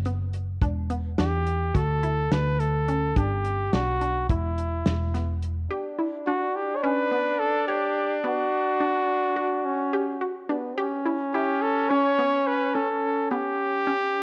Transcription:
0.00 0.58 F#1 medium
0.05 0.52 B3 medium
0.05 closed hi-hat medium
0.34 closed hi-hat medium
0.62 1.14 E1 medium
0.62 0.85 D4 medium
0.62 kick loud
0.62 closed hi-hat medium
0.90 1.13 B3 medium
0.90 closed hi-hat medium
1.18 1.71 E2 medium
1.18 1.65 D4 medium
1.18 1.77 G4 medium
1.18 snare medium
1.18 closed hi-hat medium
1.46 closed hi-hat medium
1.74 2.27 D2 medium
1.74 1.98 F#4 medium
1.74 2.34 A4 medium
1.74 kick medium
1.74 snare soft
1.74 closed hi-hat medium
2.03 2.26 E4 medium
2.03 closed hi-hat medium
2.31 3.12 D2 medium
2.31 2.78 D4 medium
2.31 2.61 B4 medium
2.31 snare medium
2.31 closed hi-hat medium
2.60 3.18 A4 medium
2.60 closed hi-hat medium
2.88 3.11 C#4 medium
2.88 closed hi-hat medium
3.16 3.69 G1 medium
3.16 3.63 D4 medium
3.16 3.75 G4 medium
3.16 kick medium
3.16 closed hi-hat medium
3.45 closed hi-hat medium
3.73 4.25 B1 medium
3.73 3.96 D4 medium
3.73 4.29 F#4 medium
3.73 snare medium
3.73 closed hi-hat medium
4.01 4.24 D4 medium
4.01 closed hi-hat soft
4.29 4.82 E1 medium
4.29 5.38 E4 medium
4.29 4.76 E4 medium
4.29 kick medium
4.29 closed hi-hat medium
4.58 closed hi-hat medium
4.86 5.66 E1 medium
4.86 snare loud
4.86 closed hi-hat medium
5.14 5.60 B3 medium
5.14 snare soft
5.14 closed hi-hat medium
5.43 closed hi-hat medium
5.71 9.66 D4 loud
5.71 5.94 G4 medium
5.99 6.22 E4 medium
6.26 6.73 D4 medium
6.26 6.57 F#4 medium
6.55 6.78 G4 medium
6.76 6.84 C#5 medium
6.83 7.06 C#4 medium
6.83 7.41 B4 loud
7.11 7.58 B3 medium
7.39 7.67 A4 medium
7.67 8.20 G4 medium
7.67 8.14 C#5 medium
8.24 8.70 B3 medium
8.24 10.46 F#4 medium
8.81 9.27 D4 medium
9.36 9.83 F#4 medium
9.65 10.22 C#4 medium
9.93 10.16 G4 medium
10.21 10.45 F#4 medium
10.49 10.79 B3 medium
10.49 10.73 D4 medium
10.77 14.22 C#4 loud
10.77 11.01 G4 medium
11.05 11.29 E4 medium
11.34 11.80 E4 medium
11.34 11.63 G4 medium
11.62 11.91 A4 medium
11.89 12.14 C#4 medium
11.89 12.48 C#5 loud
12.19 12.65 B3 medium
12.47 12.76 B4 medium
12.74 13.21 C#4 medium
12.74 13.30 A4 medium
13.31 13.78 B3 medium
13.31 14.22 G4 medium
13.87 14.22 C#4 medium

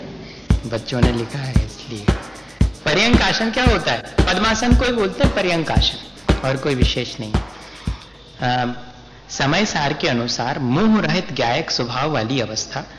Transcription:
0.50 kick loud
0.50 closed hi-hat medium
0.50 shaker medium
0.64 closed hi-hat medium
0.64 shaker soft
0.77 closed hi-hat medium
0.77 shaker soft
0.91 closed hi-hat medium
0.91 shaker soft
1.03 kick loud
1.03 snare loud
1.03 clap medium
1.03 shaker medium
1.17 closed hi-hat soft
1.17 shaker medium
1.30 closed hi-hat medium
1.30 shaker medium
1.43 closed hi-hat soft
1.43 shaker medium
1.54 kick loud
1.54 closed hi-hat medium
1.54 shaker medium
1.69 closed hi-hat soft
1.69 shaker medium
1.82 closed hi-hat medium
1.96 closed hi-hat medium
1.96 shaker medium
2.08 kick loud
2.08 snare loud
2.08 clap medium
2.08 shaker medium
2.22 closed hi-hat medium
2.22 shaker medium
2.35 closed hi-hat medium
2.35 shaker medium
2.48 closed hi-hat soft
2.48 shaker medium
2.61 kick loud
2.61 closed hi-hat medium
2.61 shaker medium
2.74 closed hi-hat medium
2.74 shaker soft
2.87 closed hi-hat medium
2.87 shaker soft
3.02 closed hi-hat medium
3.02 shaker soft
3.14 kick loud
3.14 snare loud
3.14 clap medium
3.14 shaker medium
3.27 closed hi-hat soft
3.27 shaker soft
3.40 closed hi-hat medium
3.40 shaker medium
3.54 closed hi-hat soft
3.54 shaker medium
3.64 kick loud
3.64 closed hi-hat medium
3.64 shaker medium
3.79 closed hi-hat soft
3.79 shaker medium
3.92 closed hi-hat medium
4.06 closed hi-hat medium
4.06 shaker soft
4.19 kick loud
4.19 snare loud
4.19 clap medium
4.19 shaker medium
4.32 closed hi-hat medium
4.32 shaker soft
4.45 closed hi-hat medium
4.45 shaker medium
4.59 closed hi-hat soft
4.59 shaker medium
4.71 kick loud
4.71 closed hi-hat medium
4.71 shaker medium
4.84 closed hi-hat medium
4.84 shaker soft
4.98 closed hi-hat medium
4.98 shaker soft
5.12 closed hi-hat medium
5.12 shaker soft
5.24 kick loud
5.24 snare loud
5.24 clap medium
5.24 shaker medium
5.38 closed hi-hat medium
5.38 shaker soft
5.50 closed hi-hat medium
5.50 shaker medium
5.64 closed hi-hat medium
5.64 shaker medium
5.75 kick loud
5.75 closed hi-hat medium
5.75 shaker medium
5.90 closed hi-hat soft
5.90 shaker soft
6.03 closed hi-hat medium
6.17 closed hi-hat medium
6.17 shaker soft
6.29 kick medium
6.29 snare loud
6.29 clap medium
6.29 shaker medium
6.43 closed hi-hat medium
6.43 shaker soft
6.55 closed hi-hat medium
6.55 shaker medium
6.69 closed hi-hat soft
6.69 shaker medium
6.82 kick loud
6.82 closed hi-hat medium
6.82 shaker medium
6.95 closed hi-hat medium
6.95 shaker soft
7.08 closed hi-hat medium
7.08 shaker soft
7.22 closed hi-hat medium
7.22 shaker soft
7.34 kick loud
7.34 snare loud
7.34 clap medium
7.34 shaker medium
7.48 closed hi-hat soft
7.48 shaker soft
7.61 closed hi-hat medium
7.61 shaker medium
7.74 closed hi-hat medium
7.74 shaker medium
7.86 kick medium
7.86 closed hi-hat medium
7.86 shaker medium
8.01 closed hi-hat soft
8.01 shaker medium
8.13 closed hi-hat medium
8.27 closed hi-hat medium
8.27 shaker soft
8.40 kick loud
8.40 snare loud
8.40 clap medium
8.40 shaker medium
8.53 closed hi-hat medium
8.53 shaker soft
8.66 open hi-hat medium
8.66 shaker medium
8.80 closed hi-hat soft
8.80 shaker medium

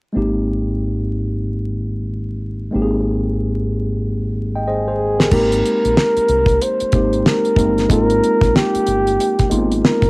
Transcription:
0.13 2.70 G#1 medium
0.13 2.68 G#3 medium
0.13 2.68 A#3 soft
0.13 2.69 C4 medium
0.13 2.70 D#4 medium
0.17 2.70 G4 medium
2.71 5.28 G#1 medium
2.71 5.26 G#3 medium
2.71 5.27 A#3 medium
2.71 5.27 C4 medium
2.71 5.28 D#4 medium
2.76 2.82 G4 medium
2.82 4.36 G#4 medium
4.56 4.66 D#5 soft
4.56 4.67 G5 soft
4.68 5.34 G#4 medium
4.68 4.86 C5 medium
4.68 4.86 D#5 medium
4.88 5.18 G#4 medium
4.88 5.18 C5 medium
5.19 5.33 G4 soft
5.19 5.49 A#4 medium
5.19 snare medium
5.31 5.61 G#1 medium
5.31 6.48 G#3 medium
5.31 6.48 A#3 medium
5.31 6.48 C4 medium
5.31 6.48 D#4 medium
5.31 6.49 G4 medium
5.31 6.64 A#4 medium
5.31 kick loud
5.31 crash medium
5.52 closed hi-hat soft
5.66 closed hi-hat medium
5.85 5.96 A#1 medium
5.85 closed hi-hat soft
5.97 snare loud
6.17 muted fingered electric bass stroke soft
6.17 closed hi-hat soft
6.28 6.58 C2 medium
6.28 closed hi-hat soft
6.46 kick medium
6.46 closed hi-hat soft
6.62 7.29 C5 medium
6.62 closed hi-hat medium
6.80 muted fingered electric bass stroke soft
6.80 closed hi-hat soft
6.92 7.22 G#1 medium
6.92 7.51 G#3 medium
6.92 7.51 A#3 medium
6.92 7.51 C4 medium
6.92 7.52 D#4 medium
6.92 7.52 G4 medium
6.92 kick medium
6.92 closed hi-hat medium
7.13 closed hi-hat soft
7.26 7.90 A#4 medium
7.26 snare medium
7.45 closed hi-hat soft
7.56 7.86 G1 medium
7.56 7.86 G#3 medium
7.56 7.86 A#3 medium
7.56 7.86 C4 medium
7.56 7.87 D#4 medium
7.56 7.87 A#4 medium
7.56 kick medium
7.56 closed hi-hat medium
7.78 snare soft
7.78 closed hi-hat soft
7.89 8.19 G#1 loud
7.89 9.05 G#3 medium
7.89 9.06 A#3 medium
7.89 9.06 C4 medium
7.89 9.06 D#4 medium
7.89 9.06 F4 medium
7.89 8.57 A#4 medium
7.89 kick loud
7.89 closed hi-hat medium
8.10 closed hi-hat soft
8.24 closed hi-hat medium
8.41 8.53 A#1 medium
8.41 kick medium
8.41 closed hi-hat soft
8.56 9.58 G4 medium
8.56 snare loud
8.75 muted fingered electric bass stroke soft
8.75 closed hi-hat soft
8.87 9.16 G1 medium
8.87 closed hi-hat medium
9.07 closed hi-hat soft
9.20 closed hi-hat medium
9.39 muted fingered electric bass stroke soft
9.39 kick medium
9.39 closed hi-hat soft
9.50 9.80 G#1 medium
9.50 10.08 G#3 medium
9.50 10.09 A#3 medium
9.50 9.59 B3 medium
9.50 10.09 D#4 medium
9.50 10.09 F4 medium
9.50 closed hi-hat medium
9.57 10.09 C4 medium
9.72 closed hi-hat soft
9.85 10.09 A#4 medium
9.85 snare loud
10.02 10.09 G1 medium
10.02 kick medium
10.02 closed hi-hat soft

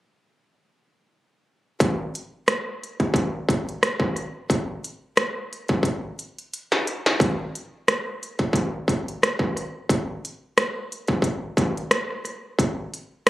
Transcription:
1.80 kick medium
1.80 closed hi-hat medium
2.15 closed hi-hat medium
2.48 cross-stick medium
2.48 closed hi-hat medium
2.83 closed hi-hat medium
3.00 kick medium
3.00 closed hi-hat soft
3.14 kick medium
3.14 closed hi-hat medium
3.49 kick medium
3.49 closed hi-hat soft
3.69 closed hi-hat soft
3.83 cross-stick medium
3.83 closed hi-hat medium
4.00 kick medium
4.00 cross-stick soft
4.16 cross-stick soft
4.16 closed hi-hat medium
4.50 kick medium
4.50 closed hi-hat medium
4.84 closed hi-hat medium
5.17 cross-stick loud
5.17 closed hi-hat medium
5.53 closed hi-hat medium
5.68 kick medium
5.68 closed hi-hat soft
5.83 kick medium
5.83 closed hi-hat medium
6.19 closed hi-hat medium
6.38 closed hi-hat soft
6.54 closed hi-hat medium
6.72 snare medium
6.87 closed hi-hat medium
7.06 snare medium
7.20 kick loud
7.20 closed hi-hat medium
7.55 closed hi-hat medium
7.88 cross-stick loud
7.88 closed hi-hat medium
8.23 closed hi-hat medium
8.39 kick medium
8.39 closed hi-hat soft
8.53 kick medium
8.53 closed hi-hat medium
8.88 kick medium
8.88 closed hi-hat medium
9.08 closed hi-hat soft
9.23 cross-stick medium
9.23 closed hi-hat medium
9.39 kick medium
9.39 cross-stick soft
9.56 cross-stick soft
9.56 closed hi-hat medium
9.89 kick medium
9.89 closed hi-hat medium
10.25 closed hi-hat medium
10.58 cross-stick loud
10.58 closed hi-hat medium
10.92 closed hi-hat medium
11.08 kick medium
11.08 closed hi-hat soft
11.22 kick medium
11.22 closed hi-hat medium
11.57 kick medium
11.57 closed hi-hat medium
11.77 closed hi-hat soft
11.91 cross-stick medium
11.91 closed hi-hat medium
12.11 cross-stick soft
12.25 cross-stick soft
12.25 closed hi-hat medium
12.59 kick medium
12.59 closed hi-hat medium
12.94 closed hi-hat medium

